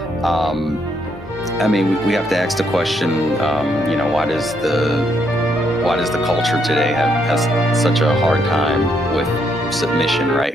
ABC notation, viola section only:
X:1
M:6/8
L:1/8
Q:3/8=105
K:Bb
V:1 name="Viola section"
D3 F E F | G F G F E D | E D E G3 | F E F4 |
D F E F3 | _G3 E3 | D6 | G6 |
D3 [DB] [FA] [G_A] |]